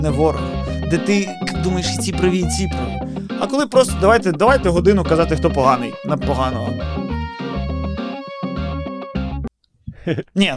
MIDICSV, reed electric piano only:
0, 0, Header, 1, 2, 480
1, 0, Start_track
1, 0, Tempo, 584795
1, 71, Time_signature, 4, 2, 24, 8
1, 7779, End_track
2, 0, Start_track
2, 0, Title_t, "Reed electric piano"
2, 0, Program_c, 0, 4
2, 203, Note_on_c, 0, 55, 42
2, 204, Note_on_c, 0, 60, 46
2, 246, Note_off_c, 0, 55, 0
2, 246, Note_off_c, 0, 60, 0
2, 314, Note_on_c, 0, 49, 74
2, 315, Note_on_c, 0, 53, 70
2, 315, Note_on_c, 0, 55, 70
2, 317, Note_on_c, 0, 60, 84
2, 427, Note_off_c, 0, 49, 0
2, 428, Note_off_c, 0, 53, 0
2, 428, Note_off_c, 0, 55, 0
2, 429, Note_off_c, 0, 60, 0
2, 557, Note_on_c, 0, 55, 69
2, 564, Note_on_c, 0, 60, 74
2, 669, Note_off_c, 0, 55, 0
2, 673, Note_off_c, 0, 60, 0
2, 795, Note_on_c, 0, 55, 77
2, 801, Note_on_c, 0, 60, 90
2, 908, Note_off_c, 0, 55, 0
2, 911, Note_off_c, 0, 60, 0
2, 1159, Note_on_c, 0, 49, 75
2, 1162, Note_on_c, 0, 53, 70
2, 1162, Note_on_c, 0, 55, 76
2, 1165, Note_on_c, 0, 60, 80
2, 1260, Note_off_c, 0, 49, 0
2, 1262, Note_off_c, 0, 53, 0
2, 1262, Note_off_c, 0, 55, 0
2, 1263, Note_off_c, 0, 60, 0
2, 1276, Note_on_c, 0, 55, 43
2, 1276, Note_on_c, 0, 60, 47
2, 1324, Note_off_c, 0, 55, 0
2, 1324, Note_off_c, 0, 60, 0
2, 1508, Note_on_c, 0, 55, 66
2, 1512, Note_on_c, 0, 60, 76
2, 1625, Note_off_c, 0, 55, 0
2, 1627, Note_off_c, 0, 60, 0
2, 1746, Note_on_c, 0, 55, 72
2, 1752, Note_on_c, 0, 60, 92
2, 1864, Note_off_c, 0, 55, 0
2, 1867, Note_off_c, 0, 60, 0
2, 2118, Note_on_c, 0, 55, 43
2, 2120, Note_on_c, 0, 60, 51
2, 2163, Note_off_c, 0, 55, 0
2, 2164, Note_off_c, 0, 60, 0
2, 2225, Note_on_c, 0, 49, 69
2, 2227, Note_on_c, 0, 53, 74
2, 2228, Note_on_c, 0, 55, 71
2, 2230, Note_on_c, 0, 60, 83
2, 2343, Note_off_c, 0, 49, 0
2, 2344, Note_off_c, 0, 53, 0
2, 2344, Note_off_c, 0, 55, 0
2, 2345, Note_off_c, 0, 60, 0
2, 2469, Note_on_c, 0, 55, 66
2, 2472, Note_on_c, 0, 60, 76
2, 2585, Note_off_c, 0, 55, 0
2, 2587, Note_off_c, 0, 60, 0
2, 2707, Note_on_c, 0, 55, 69
2, 2712, Note_on_c, 0, 60, 91
2, 2824, Note_off_c, 0, 55, 0
2, 2827, Note_off_c, 0, 60, 0
2, 3074, Note_on_c, 0, 49, 74
2, 3076, Note_on_c, 0, 53, 72
2, 3077, Note_on_c, 0, 55, 76
2, 3079, Note_on_c, 0, 60, 85
2, 3178, Note_off_c, 0, 49, 0
2, 3179, Note_off_c, 0, 53, 0
2, 3180, Note_off_c, 0, 55, 0
2, 3181, Note_off_c, 0, 60, 0
2, 3194, Note_on_c, 0, 55, 46
2, 3195, Note_on_c, 0, 60, 47
2, 3244, Note_off_c, 0, 55, 0
2, 3244, Note_off_c, 0, 60, 0
2, 3429, Note_on_c, 0, 55, 68
2, 3434, Note_on_c, 0, 60, 74
2, 3545, Note_off_c, 0, 55, 0
2, 3548, Note_off_c, 0, 60, 0
2, 3669, Note_on_c, 0, 55, 74
2, 3677, Note_on_c, 0, 60, 83
2, 3785, Note_off_c, 0, 55, 0
2, 3789, Note_off_c, 0, 60, 0
2, 4040, Note_on_c, 0, 55, 40
2, 4041, Note_on_c, 0, 60, 49
2, 4084, Note_off_c, 0, 55, 0
2, 4085, Note_off_c, 0, 60, 0
2, 4147, Note_on_c, 0, 49, 82
2, 4148, Note_on_c, 0, 53, 74
2, 4150, Note_on_c, 0, 55, 74
2, 4152, Note_on_c, 0, 60, 87
2, 4265, Note_off_c, 0, 49, 0
2, 4265, Note_off_c, 0, 53, 0
2, 4266, Note_off_c, 0, 55, 0
2, 4267, Note_off_c, 0, 60, 0
2, 4389, Note_on_c, 0, 55, 63
2, 4393, Note_on_c, 0, 60, 78
2, 4505, Note_off_c, 0, 55, 0
2, 4507, Note_off_c, 0, 60, 0
2, 4630, Note_on_c, 0, 55, 75
2, 4634, Note_on_c, 0, 60, 76
2, 4746, Note_off_c, 0, 55, 0
2, 4748, Note_off_c, 0, 60, 0
2, 4998, Note_on_c, 0, 49, 76
2, 5000, Note_on_c, 0, 53, 69
2, 5002, Note_on_c, 0, 55, 65
2, 5003, Note_on_c, 0, 60, 75
2, 5101, Note_off_c, 0, 49, 0
2, 5101, Note_off_c, 0, 53, 0
2, 5103, Note_off_c, 0, 55, 0
2, 5103, Note_off_c, 0, 60, 0
2, 5116, Note_on_c, 0, 55, 49
2, 5117, Note_on_c, 0, 60, 51
2, 5165, Note_off_c, 0, 55, 0
2, 5165, Note_off_c, 0, 60, 0
2, 5479, Note_on_c, 0, 49, 70
2, 5482, Note_on_c, 0, 53, 67
2, 5482, Note_on_c, 0, 55, 72
2, 5483, Note_on_c, 0, 60, 84
2, 5581, Note_off_c, 0, 49, 0
2, 5583, Note_off_c, 0, 53, 0
2, 5583, Note_off_c, 0, 55, 0
2, 5583, Note_off_c, 0, 60, 0
2, 5717, Note_on_c, 0, 49, 77
2, 5718, Note_on_c, 0, 53, 77
2, 5720, Note_on_c, 0, 55, 77
2, 5723, Note_on_c, 0, 60, 85
2, 5820, Note_off_c, 0, 49, 0
2, 5821, Note_off_c, 0, 53, 0
2, 5822, Note_off_c, 0, 55, 0
2, 5823, Note_off_c, 0, 60, 0
2, 5961, Note_on_c, 0, 55, 42
2, 5961, Note_on_c, 0, 60, 43
2, 6005, Note_off_c, 0, 55, 0
2, 6005, Note_off_c, 0, 60, 0
2, 6073, Note_on_c, 0, 49, 83
2, 6075, Note_on_c, 0, 53, 70
2, 6076, Note_on_c, 0, 55, 72
2, 6078, Note_on_c, 0, 60, 86
2, 6188, Note_off_c, 0, 49, 0
2, 6189, Note_off_c, 0, 53, 0
2, 6189, Note_off_c, 0, 55, 0
2, 6190, Note_off_c, 0, 60, 0
2, 6314, Note_on_c, 0, 55, 69
2, 6319, Note_on_c, 0, 60, 81
2, 6428, Note_off_c, 0, 55, 0
2, 6431, Note_off_c, 0, 60, 0
2, 6554, Note_on_c, 0, 55, 76
2, 6559, Note_on_c, 0, 60, 79
2, 6668, Note_off_c, 0, 55, 0
2, 6671, Note_off_c, 0, 60, 0
2, 6919, Note_on_c, 0, 49, 75
2, 6920, Note_on_c, 0, 53, 70
2, 6924, Note_on_c, 0, 55, 70
2, 6926, Note_on_c, 0, 60, 85
2, 7022, Note_off_c, 0, 49, 0
2, 7023, Note_off_c, 0, 53, 0
2, 7024, Note_off_c, 0, 55, 0
2, 7025, Note_off_c, 0, 60, 0
2, 7035, Note_on_c, 0, 55, 43
2, 7035, Note_on_c, 0, 60, 48
2, 7085, Note_off_c, 0, 55, 0
2, 7085, Note_off_c, 0, 60, 0
2, 7267, Note_on_c, 0, 55, 69
2, 7272, Note_on_c, 0, 60, 74
2, 7386, Note_off_c, 0, 55, 0
2, 7388, Note_off_c, 0, 60, 0
2, 7511, Note_on_c, 0, 55, 76
2, 7516, Note_on_c, 0, 60, 90
2, 7628, Note_off_c, 0, 55, 0
2, 7630, Note_off_c, 0, 60, 0
2, 7779, End_track
0, 0, End_of_file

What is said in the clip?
не ворог, де ти думаєш, і ці праві, і ці праві. А коли просто давайте, давайте годину казати, хто поганий на поганого. Ні,